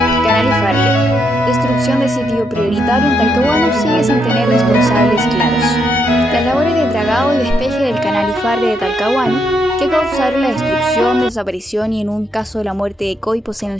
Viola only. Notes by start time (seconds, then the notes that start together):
Already playing: E4
0.72 C#4
1.18 B3
1.63 B3
2.55 E3
2.66 G#3
2.77 B3
2.88 G#3
2.99 E3
3.11 G#3
3.22 B3
3.33 G#3
3.43 E3
3.54 G#3
3.67 B3
3.77 G#3
3.88 F#3
3.99 A3
4.10 B3
4.20 D#4
4.31 B3
4.42 A3
4.53 F#3
4.64 A3
4.76 B3
4.86 D#4
4.97 B3
5.09 A3
5.20 B3
6.06 B3
6.52 B3
6.98 B3
7.45 A#3
7.69 C#4
7.91 D#4
8.37 F#4
8.81 G#4
9.25 F#4
9.90 E4
10.12 C#4
10.33 C#4
10.55 D#4
11.01 F#4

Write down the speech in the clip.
Canal y Farle destrucción de sitio prioritario en Talcahuano sigue sin tener responsables claros. Las labores de dragado y despeje del canal Ifarre de Talcahuano, que causaron la destrucción, desaparición y en un caso la muerte de coipos en el